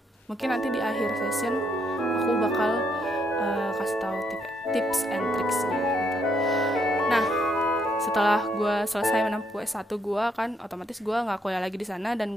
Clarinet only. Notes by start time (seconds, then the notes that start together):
0.40 E4
0.67 B4
0.93 C#5
1.19 B4
1.46 A4
1.60 G#4
1.73 F#4
1.98 E4
2.49 F#4
2.75 C#5
3.03 D5
3.16 C#5
3.30 B4
3.57 A4
5.20 A4
5.71 C#5
6.23 B4
6.75 A4
7.29 B4
7.86 C#5
9.03 C#5